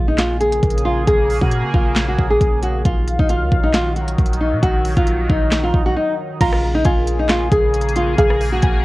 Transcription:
Already playing: A#1 C#3 A#3 G#4
0.08 D#4
0.18 F4, snare, clap, closed hi-hat
0.41 G#4, closed hi-hat
0.52 closed hi-hat
0.63 A#1, kick, closed hi-hat
0.70 closed hi-hat
0.78 closed hi-hat
0.85 F4
1.07 A#1 G#4, kick, closed hi-hat
1.30 open hi-hat
1.41 A#2 F#4, kick
1.51 closed hi-hat
1.64 C#3
1.74 A#1 F4, kick
1.96 snare, clap, closed hi-hat
2.08 F#4
2.18 A#1, kick
2.30 G#4
2.41 A#1, kick, closed hi-hat
2.62 F#4, closed hi-hat
2.85 A#1 D#3 F#3 F4 F5, kick, closed hi-hat
3.08 closed hi-hat
3.19 A#1 D#4, kick
3.29 F4, closed hi-hat
3.41 C#2
3.52 A#1, kick
3.63 D#4
3.74 F4, snare, clap, closed hi-hat
3.96 F#4, closed hi-hat
4.08 closed hi-hat
4.18 A#1, kick, closed hi-hat
4.26 closed hi-hat
4.33 closed hi-hat
4.41 D#4
4.52 A#2
4.63 A#1 D#4 F#4, kick, closed hi-hat
4.85 closed hi-hat, open hi-hat
4.97 A#1 F4, kick, closed hi-hat
5.07 closed hi-hat
5.30 A#1 D#4, kick
5.51 snare, clap, closed hi-hat
5.64 F4
5.74 A#1, kick
5.86 F#4
5.96 D#4
6.41 A#1 C#3 A#3 F4 G#4 A#5, kick, closed hi-hat, crash
6.52 cross-stick
6.75 D#4
6.85 A#1 F4 G#5, kick, closed hi-hat
7.07 closed hi-hat
7.19 D#4
7.29 F4, snare, clap, closed hi-hat
7.52 A#1 G#4, kick, closed hi-hat
7.74 closed hi-hat
7.81 closed hi-hat
7.89 closed hi-hat
7.96 F4, closed hi-hat
8.18 A#1 G#4 F5, kick, closed hi-hat
8.30 cross-stick
8.41 open hi-hat
8.52 F#4
8.62 A#1 G#5, kick, closed hi-hat

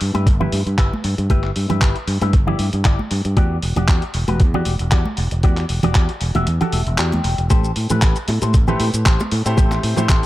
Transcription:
0.01 G2, open hi-hat
0.14 G2 E4 G4 B4, closed hi-hat, high conga
0.27 G1, kick, closed hi-hat
0.40 E4 G4 B4, low conga
0.52 G2, open hi-hat, high conga
0.66 G2, closed hi-hat
0.78 G1 E4 G4 B4, kick, clap, closed hi-hat
0.94 high conga
1.04 G2, muted clean electric guitar stroke, open hi-hat
1.18 G2, muted clean electric guitar stroke, closed hi-hat
1.30 G1 E4 G4 B4, kick, closed hi-hat, high conga
1.44 clap
1.56 G2, open hi-hat
1.69 G2 E4 G4 B4, closed hi-hat, high conga, low conga
1.82 G1, kick, clap, closed hi-hat
1.96 closed hi-hat
2.08 G2, open hi-hat
2.21 G2 E4 G4 B4, closed hi-hat, high conga
2.33 G1, kick, closed hi-hat
2.47 E4 G4 D5, low conga
2.59 G2, open hi-hat, high conga
2.73 G2, closed hi-hat
2.85 G1 E4 G4 D5, kick, clap, closed hi-hat
2.99 high conga
3.11 G2, muted clean electric guitar stroke, open hi-hat
3.25 G2, muted clean electric guitar stroke, closed hi-hat
3.37 E2 F#4 G4 D5, kick, closed hi-hat, high conga
3.62 E1, open hi-hat
3.76 E1 F#4 G4 D5, closed hi-hat, high conga, low conga
3.88 E2, kick, clap, closed hi-hat
4.02 closed hi-hat
4.14 E1, open hi-hat
4.28 E1 F#4 G4 B4, closed hi-hat, high conga
4.40 E2, kick, closed hi-hat
4.54 F#4 G4 D5, low conga
4.65 E1, open hi-hat, high conga
4.79 E1, closed hi-hat
4.91 E2 F#4 G4 D5, kick, clap, closed hi-hat
5.05 high conga
5.17 E1, muted clean electric guitar stroke, open hi-hat
5.31 E1, muted clean electric guitar stroke, closed hi-hat
5.43 E2 F#4 G4 D5, kick, closed hi-hat, high conga
5.57 clap, closed hi-hat
5.69 E1, open hi-hat
5.83 E1 F#4 G4 D5, closed hi-hat, high conga, low conga
5.95 E2, kick, clap, closed hi-hat
6.09 closed hi-hat
6.21 E1, open hi-hat
6.35 E1 F#4 G4 E5, closed hi-hat, high conga, low conga
6.47 E2, closed hi-hat
6.61 F#4 G4 A4, muted fingered electric bass stroke, closed hi-hat, low conga
6.72 E1 E5, open hi-hat, high conga
6.87 E1, closed hi-hat
6.98 E2 F#4 G4 D5 G5, clap, closed hi-hat
7.12 closed hi-hat, high conga
7.24 E1, muted clean electric guitar stroke, open hi-hat
7.38 E1, muted clean electric guitar stroke, closed hi-hat
7.50 A1 G4 A4 C5, kick, closed hi-hat, high conga, shaker
7.64 shaker
7.76 A2, open hi-hat
7.90 A2 G4 A4 B4, closed hi-hat, high bongo, high conga, low conga, shaker
8.02 A1, kick, clap, closed hi-hat, shaker
8.16 closed hi-hat, shaker
8.28 A2, open hi-hat, high bongo
8.42 A2 G4 A4 C5, closed hi-hat, high conga, shaker
8.54 A1, kick, closed hi-hat, shaker
8.68 A3 C4 E4 G4 A4 B4 C5, low conga, shaker
8.80 A2, open hi-hat, high bongo, high conga
8.94 A2, closed hi-hat, shaker
9.05 A1 G4 A4 C5, kick, clap, closed hi-hat, shaker
9.20 high bongo, high conga, shaker
9.31 A2, muted clean electric guitar stroke, open hi-hat
9.45 A2 A3 C4 E4 G4 C5, muted clean electric guitar stroke, closed hi-hat, shaker
9.57 A1 G4 A4 C5, kick, closed hi-hat, high conga, shaker
9.72 clap, high bongo, shaker
9.83 A2, open hi-hat
9.97 A2 A3 C4 E4 G4 A4 C5, closed hi-hat, high conga, low conga, shaker
10.09 A1, kick, clap, closed hi-hat, high bongo, shaker

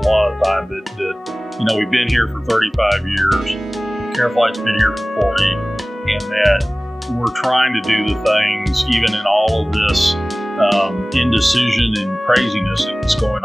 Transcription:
Already playing: F#3
0.02 C#2 B3 F#4 G#4 D#5, kick, closed hi-hat
0.45 G#4, cross-stick, closed hi-hat
0.71 muted fingered electric bass stroke
0.86 F#4, cross-stick, closed hi-hat
1.26 F#3 B3 D#4 E4 F#4, closed hi-hat
1.52 closed hi-hat
1.69 closed hi-hat
2.09 C#2, kick, closed hi-hat
2.50 cross-stick, closed hi-hat
2.74 kick
2.92 E1, closed hi-hat
3.17 cross-stick, closed hi-hat
3.32 F#1 A3 B3 D#4 E4 G4 G#4, kick, closed hi-hat
3.41 G#4
3.73 G#4, cross-stick, closed hi-hat
4.00 muted fingered electric bass stroke
4.15 B4, cross-stick, closed hi-hat
4.54 A3 B3 D#4 E4 G#4 C#5, closed hi-hat
4.79 kick, closed hi-hat
4.97 closed hi-hat
5.21 kick
5.38 A1 A3 B3 D#4 E4 B4, closed hi-hat
5.79 B4, cross-stick, closed hi-hat
6.05 F#1
6.20 closed hi-hat
6.45 B1, kick, cross-stick, closed hi-hat
6.60 C#2 F#4 D#5, kick, closed hi-hat
7.02 cross-stick, closed hi-hat
7.27 muted fingered electric bass stroke, closed hi-hat
7.44 cross-stick, closed hi-hat
7.83 F#3 B3 D#4 E4 F#4, closed hi-hat
8.08 kick, closed hi-hat
8.26 closed hi-hat
8.66 C#2, kick, closed hi-hat
8.92 closed hi-hat
9.07 snare, closed hi-hat
9.48 D#2 G#4, closed hi-hat, mid tom
9.73 closed hi-hat, floor tom
9.89 E2 G#3 B3 C#4 D#4 F#4 G#4, kick, closed hi-hat
10.30 snare, closed hi-hat
10.56 G#3 B3 C#4 D#4 G#4
10.72 B4, snare, closed hi-hat
10.98 muted fingered electric bass stroke
11.12 E2 C#5, closed hi-hat
11.37 kick, closed hi-hat
11.55 closed hi-hat
11.79 kick
11.96 C#5, closed hi-hat
12.36 muted fingered electric bass stroke, snare, closed hi-hat
12.63 A1
12.77 G#3 B3 C#4 D#4 F#4 D#5, closed hi-hat
13.03 A1, kick, snare, closed hi-hat
13.18 B1 C#5, kick, closed hi-hat

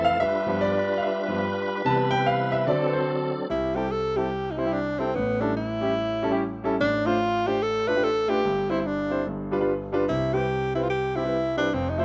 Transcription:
Already playing: F2 E3 A3 C4 E4 A4
0.05 F5
0.20 G3 D4 F4 G4 B4 E5
0.46 G2 F3 B3
0.61 D5
0.98 F5
1.03 E5
1.28 G2 F3 B3
1.85 C3 E3 G3 B3 E4 B4 A5
2.11 G5
2.26 F5
2.52 E5
2.66 D3 F#3 C4 D4 F#4 A4 D5
2.86 B4
2.93 C5
3.49 C2 C3 E4
3.75 G3 C4 E4 G4 A4
3.91 A4
4.16 G3 C4 E4 G4 A4
4.51 D#4
4.57 G3 C4 E4 C5
4.65 G3 C4 E4 G4
4.73 D4
4.99 G3 C4 E4 A4
5.15 A1 A2 B3
5.40 G3 C#4 D4 E4 A4
5.57 E4
5.80 G3 C#4 E4 G4
6.22 G3 C#4 E4 A4
6.30 G3 C#4 E4 G4
6.64 G3 C#4 E4 A4
6.81 A1 A2 D4
7.05 A3 D4 F4 C5
7.46 A3 D4 F4 G4 C5
7.62 A4
7.87 A3 D4 F4 A4 B4
7.95 A3 D4 F4 G4
8.04 A4
8.28 A3 D4 F4 G4 B4
8.45 G1 G2
8.69 G3 C4 E4 C5
8.80 E4
8.86 D4
9.10 G3 C4 E4 C5
9.26 G1 G2
9.51 G3 D4 F4 B4
9.59 G3 D4 F4 B4
9.92 G3 D4 F4 B4
10.09 C2 C3 E4
10.33 G3 C4 E4 G4 B4
10.74 G3 C4 E4 B4
10.83 F4
10.90 G4
11.16 G3 C4 E4 G4
11.23 G3 C4 E4 B4
11.57 G3 C4 D4 E4 B4
11.73 F1 F2 C4
11.90 D#4
11.98 A3 E4 F4 C5

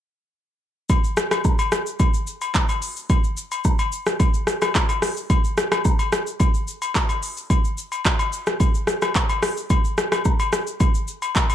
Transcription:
0.90 kick, high agogo, shaker
1.04 shaker
1.17 cross-stick, shaker
1.31 cross-stick, high agogo, shaker
1.44 kick, low woodblock, shaker
1.59 high agogo, shaker
1.72 cross-stick, shaker
1.86 shaker
2.00 kick, high agogo, shaker
2.14 shaker
2.27 shaker
2.41 high agogo, shaker
2.54 kick, clap, low woodblock, shaker
2.69 high agogo, shaker
2.82 open hi-hat, shaker
2.97 shaker
3.10 kick, high agogo, shaker
3.24 shaker
3.37 shaker
3.52 high agogo, shaker
3.64 kick, low woodblock, shaker
3.79 high agogo, shaker
3.92 shaker
4.06 cross-stick, shaker
4.20 kick, high agogo, shaker
4.34 shaker
4.47 cross-stick, shaker
4.62 cross-stick, high agogo, shaker
4.75 kick, clap, low woodblock, shaker
4.89 high agogo, shaker
5.02 cross-stick, open hi-hat, shaker
5.17 shaker
5.30 kick, high agogo, shaker
5.44 shaker
5.58 cross-stick, shaker
5.72 cross-stick, high agogo, shaker
5.85 kick, low woodblock, shaker
5.99 high agogo, shaker
6.12 cross-stick, shaker
6.27 shaker
6.40 kick, high agogo, shaker
6.54 shaker
6.68 shaker
6.82 high agogo, shaker
6.95 kick, clap, low woodblock, shaker
7.09 high agogo, shaker
7.23 open hi-hat, shaker
7.37 shaker
7.50 kick, high agogo, shaker
7.65 shaker
7.78 shaker
7.92 high agogo, shaker
8.05 kick, clap, low woodblock, shaker
8.19 high agogo, shaker
8.33 shaker
8.47 cross-stick, shaker
8.60 kick, high agogo, shaker
8.74 shaker
8.87 cross-stick, shaker
9.02 cross-stick, high agogo, shaker
9.15 kick, clap, low woodblock, shaker
9.29 high agogo, shaker
9.43 cross-stick, open hi-hat, shaker
9.57 shaker
9.70 kick, high agogo, shaker
9.85 shaker
9.98 cross-stick, shaker
10.12 cross-stick, high agogo, shaker
10.25 kick, low woodblock, shaker
10.40 high agogo, shaker
10.53 cross-stick, shaker
10.67 shaker
10.80 kick, high agogo, shaker
10.94 shaker
11.08 shaker
11.22 high agogo, shaker
11.35 kick, clap, low woodblock, shaker
11.50 high agogo, shaker

